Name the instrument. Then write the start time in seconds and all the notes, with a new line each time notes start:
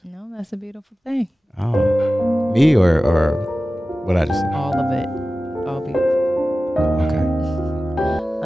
grand piano
1.74 G2 C5
2.19 A#3
2.62 F4
3.04 A4 D5
3.48 A#4
3.89 F4
4.30 G2 G5
4.72 C4 F5
5.14 F4
5.55 A4
5.95 F4 C5
6.36 D4
6.76 D#2 D#5
7.18 C4
7.58 F4
7.97 G4 G5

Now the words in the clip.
No, that's a beautiful thing. Oh, me or or what I just said? All of it. It's all beautiful. Okay. okay.